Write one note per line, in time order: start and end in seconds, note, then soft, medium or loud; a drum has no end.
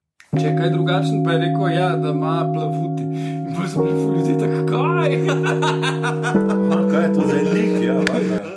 0.33 3.73 D#3 medium
0.33 3.73 C#4 medium
0.33 3.74 F#4 medium
0.33 3.74 F5 medium
3.75 6.30 D#3 medium
3.75 6.30 C#4 medium
3.75 6.31 F#4 medium
3.79 6.32 A#4 medium
6.34 7.20 G3 medium
6.34 7.20 E4 medium
6.34 7.21 A4 medium
6.34 7.21 B4 medium
7.18 8.38 F#3 medium
7.18 8.38 D#4 medium
7.18 8.38 G#4 medium
7.18 7.29 A4 medium
7.29 8.38 A#4 medium
8.07 finger snap loud